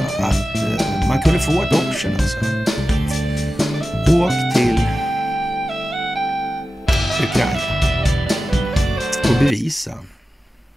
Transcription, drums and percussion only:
0.08 closed hi-hat medium
0.31 kick medium
0.31 closed hi-hat loud
0.55 closed hi-hat medium
0.79 snare loud
0.79 closed hi-hat loud
0.79 tambourine loud
1.02 kick medium
1.02 closed hi-hat medium
1.25 kick loud
1.25 closed hi-hat medium
1.50 closed hi-hat medium
1.73 snare loud
1.73 closed hi-hat loud
1.73 tambourine loud
1.96 closed hi-hat medium
2.19 kick medium
2.19 closed hi-hat medium
2.43 closed hi-hat medium
2.66 snare loud
2.66 closed hi-hat medium
2.66 tambourine loud
2.89 kick medium
2.89 closed hi-hat medium
3.13 closed hi-hat medium
3.37 closed hi-hat medium
3.59 snare loud
3.59 closed hi-hat loud
3.59 tambourine loud
3.83 closed hi-hat medium
4.06 kick medium
4.06 closed hi-hat loud
4.30 closed hi-hat medium
4.54 snare loud
4.54 closed hi-hat loud
4.54 tambourine loud
4.77 kick medium
4.77 closed hi-hat medium
6.88 kick loud
6.88 crash loud
7.12 closed hi-hat medium
7.34 snare loud
7.34 closed hi-hat loud
7.34 tambourine loud
7.58 closed hi-hat medium
7.82 kick medium
7.82 closed hi-hat medium
8.05 kick medium
8.05 closed hi-hat medium
8.29 snare loud
8.29 closed hi-hat loud
8.29 tambourine loud
8.53 kick medium
8.53 closed hi-hat medium
8.76 kick loud
8.76 closed hi-hat loud
9.00 closed hi-hat medium
9.23 snare loud
9.23 closed hi-hat loud
9.23 tambourine loud

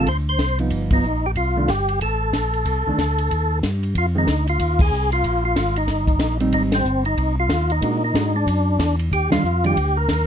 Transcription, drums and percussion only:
0.07 kick soft
0.07 ride medium
0.39 kick soft
0.39 snare medium
0.39 hi-hat pedal soft
0.39 ride soft
0.59 ride soft
0.70 kick soft
0.70 ride medium
0.91 kick medium
0.91 ride medium
1.03 hi-hat pedal soft
1.35 kick soft
1.35 ride soft
1.68 kick soft
1.68 snare soft
1.68 hi-hat pedal soft
1.68 ride medium
1.88 ride soft
2.01 kick soft
2.01 ride soft
2.33 kick soft
2.33 snare medium
2.33 hi-hat pedal soft
2.33 ride medium
2.53 ride soft
2.65 kick soft
2.65 ride medium
2.98 kick soft
2.98 snare medium
2.98 hi-hat pedal soft
2.98 ride medium
3.18 ride soft
3.31 kick soft
3.31 ride soft
3.63 kick soft
3.63 snare medium
3.63 hi-hat pedal medium
3.63 ride medium
3.83 ride soft
3.95 kick soft
3.95 ride medium
4.27 kick soft
4.27 snare medium
4.27 hi-hat pedal soft
4.27 ride medium
4.47 ride soft
4.59 kick soft
4.59 ride medium
4.79 kick medium
4.79 crash medium
4.93 hi-hat pedal medium
5.12 ride soft
5.24 kick soft
5.24 ride medium
5.56 kick soft
5.56 snare medium
5.56 hi-hat pedal medium
5.56 ride medium
5.76 ride soft
5.88 kick soft
5.88 snare soft
5.88 ride soft
6.07 kick medium
6.07 ride soft
6.19 kick soft
6.19 snare medium
6.19 hi-hat pedal medium
6.19 ride medium
6.40 ride soft
6.52 kick soft
6.52 ride medium
6.72 snare medium
6.72 ride medium
6.85 hi-hat pedal medium
7.05 ride soft
7.17 kick soft
7.17 ride medium
7.49 kick soft
7.49 snare medium
7.49 hi-hat pedal medium
7.49 ride medium
7.70 ride soft
7.82 kick soft
7.82 ride medium
8.14 kick soft
8.14 snare medium
8.14 hi-hat pedal medium
8.14 ride medium
8.47 kick soft
8.47 ride medium
8.79 kick soft
8.79 snare medium
8.79 hi-hat pedal medium
8.79 ride medium
8.99 ride soft
9.12 kick soft
9.12 ride medium
9.32 snare medium
9.32 ride medium
9.45 hi-hat pedal soft
9.64 ride soft
9.76 kick soft
9.76 ride medium
10.08 kick soft
10.08 snare medium
10.08 hi-hat pedal medium
10.08 ride medium

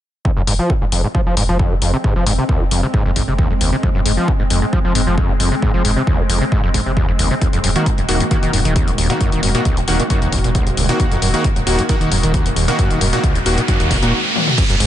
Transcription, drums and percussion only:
0.25 kick loud
0.47 open hi-hat loud
0.70 kick loud
0.92 open hi-hat loud
1.15 kick loud
1.37 open hi-hat loud
1.59 kick loud
1.82 open hi-hat loud
2.04 kick loud
2.27 open hi-hat loud
2.49 kick loud
2.71 open hi-hat loud
2.94 kick loud
3.16 kick medium
3.16 open hi-hat loud
3.39 kick loud
3.61 open hi-hat loud
3.83 kick loud
4.06 open hi-hat loud
4.28 kick loud
4.50 open hi-hat loud
4.73 kick loud
4.95 open hi-hat loud
5.18 kick loud
5.40 open hi-hat loud
5.62 kick loud
5.85 open hi-hat loud
6.07 kick loud
6.30 open hi-hat loud
6.52 kick loud
6.74 kick medium
6.74 open hi-hat loud
6.97 kick loud
7.19 open hi-hat loud
7.41 kick loud
7.41 closed hi-hat medium
7.53 closed hi-hat soft
7.64 open hi-hat loud
7.76 closed hi-hat medium
7.86 kick loud
7.86 closed hi-hat medium
7.98 closed hi-hat soft
8.09 open hi-hat loud
8.20 closed hi-hat soft
8.31 kick loud
8.31 closed hi-hat medium
8.43 closed hi-hat medium
8.53 open hi-hat loud
8.65 closed hi-hat medium
8.76 kick loud
8.76 closed hi-hat medium
8.88 closed hi-hat medium
8.98 open hi-hat loud
9.10 closed hi-hat medium
9.21 kick loud
9.21 closed hi-hat medium
9.32 closed hi-hat medium
9.43 open hi-hat loud
9.55 closed hi-hat medium
9.65 kick loud
9.65 closed hi-hat medium
9.77 closed hi-hat soft
9.88 open hi-hat loud
10.00 closed hi-hat soft
10.10 kick loud
10.10 closed hi-hat medium
10.22 closed hi-hat soft
10.32 kick medium
10.32 open hi-hat loud
10.44 closed hi-hat medium
10.55 kick loud
10.55 closed hi-hat medium
10.67 closed hi-hat medium
10.77 open hi-hat medium
10.89 closed hi-hat medium
11.00 kick loud
11.00 closed hi-hat medium
11.12 closed hi-hat soft
11.22 open hi-hat loud
11.34 closed hi-hat soft
11.44 kick loud
11.44 closed hi-hat medium
11.56 closed hi-hat soft
11.67 open hi-hat loud
11.79 closed hi-hat soft
11.89 kick loud
11.89 closed hi-hat medium
12.01 closed hi-hat medium
12.12 open hi-hat loud
12.23 closed hi-hat medium
12.34 kick loud
12.34 closed hi-hat medium
12.46 closed hi-hat medium
12.56 open hi-hat medium
12.68 closed hi-hat medium
12.79 kick loud
12.79 closed hi-hat medium
12.91 closed hi-hat medium
13.01 open hi-hat loud
13.13 closed hi-hat medium
13.24 kick loud
13.24 closed hi-hat medium
13.35 closed hi-hat medium
13.46 open hi-hat loud
13.58 closed hi-hat medium
13.68 kick loud
13.68 closed hi-hat medium
13.80 closed hi-hat medium
13.91 kick medium
13.91 open hi-hat loud
14.03 closed hi-hat medium
14.36 high tom medium
14.47 mid tom medium
14.58 kick loud
14.58 closed hi-hat loud
14.58 crash loud
14.70 closed hi-hat medium
14.80 open hi-hat loud

